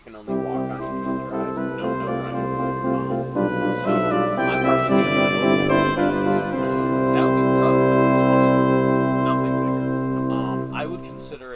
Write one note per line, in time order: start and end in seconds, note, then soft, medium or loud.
0.28 0.73 C2 soft
0.28 0.40 G3 soft
0.28 0.39 C4 soft
0.28 0.40 E4 soft
0.28 0.81 G4 medium
0.53 0.66 G3 soft
0.53 0.65 C4 soft
0.53 0.65 E4 soft
0.79 1.25 C2 soft
0.79 0.91 G3 soft
0.79 0.91 C4 soft
0.79 0.91 E4 soft
0.79 1.31 C5 medium
1.05 1.17 G3 soft
1.05 1.17 C4 soft
1.05 1.16 E4 soft
1.30 1.76 C2 soft
1.30 1.43 G3 soft
1.30 1.43 C4 soft
1.30 1.42 E4 soft
1.30 1.59 A4 medium
1.56 1.68 G3 soft
1.56 1.68 C4 soft
1.56 1.67 E4 soft
1.56 1.84 B4 medium
1.82 2.27 C2 soft
1.82 1.94 A3 soft
1.82 1.94 C4 soft
1.82 1.93 F4 soft
1.82 2.09 C5 medium
2.07 2.20 A3 soft
2.07 2.19 C4 soft
2.07 2.19 F4 soft
2.07 2.33 D5 medium
2.33 2.78 C2 medium
2.33 2.45 A3 soft
2.33 2.45 C4 soft
2.33 2.45 F4 soft
2.33 3.08 C5 medium
2.58 2.71 A3 soft
2.58 2.70 C4 soft
2.58 2.70 F4 soft
2.84 3.29 C2 medium
2.84 2.96 A3 soft
2.84 2.96 C4 soft
2.84 2.96 F4 soft
3.09 3.21 A3 soft
3.09 3.21 C4 medium
3.09 3.21 F4 soft
3.35 3.80 B1 medium
3.35 3.47 G3 medium
3.35 3.47 D4 medium
3.35 3.46 F4 soft
3.35 3.87 B4 medium
3.60 3.72 G3 medium
3.60 3.72 D4 medium
3.60 3.72 F4 soft
3.86 4.31 B1 medium
3.86 3.98 G3 medium
3.86 3.97 D4 medium
3.86 3.98 F4 medium
3.86 4.13 E5 medium
4.11 4.24 G3 medium
4.11 4.23 D4 medium
4.11 4.23 F4 medium
4.11 4.37 D5 medium
4.37 4.83 C2 medium
4.37 4.50 G3 medium
4.37 4.49 C4 medium
4.37 4.49 E4 medium
4.37 4.63 G5 medium
4.63 4.76 G3 medium
4.63 4.75 C4 medium
4.63 4.75 E4 medium
4.63 4.89 E5 medium
4.89 5.36 G1 medium
4.89 5.02 G3 medium
4.89 5.01 C4 medium
4.89 5.02 E4 medium
4.89 5.68 D5 loud
5.15 5.28 G3 medium
5.15 5.27 C4 medium
5.15 5.28 E4 medium
5.42 5.90 G1 medium
5.42 5.55 G3 medium
5.42 5.54 C4 medium
5.42 5.55 E4 medium
5.69 5.82 G3 medium
5.69 5.82 C4 medium
5.69 5.82 E4 medium
5.69 5.96 C5 loud
5.97 6.38 G1 medium
5.97 6.11 G3 medium
5.97 6.09 D4 medium
5.97 6.09 F4 medium
5.97 6.52 B4 medium
6.25 6.39 G3 medium
6.25 6.38 D4 medium
6.25 6.38 F4 medium
6.53 10.63 C2 medium
6.53 10.63 G3 medium
6.53 10.63 C4 medium
6.53 10.63 E4 medium
6.53 10.63 C5 medium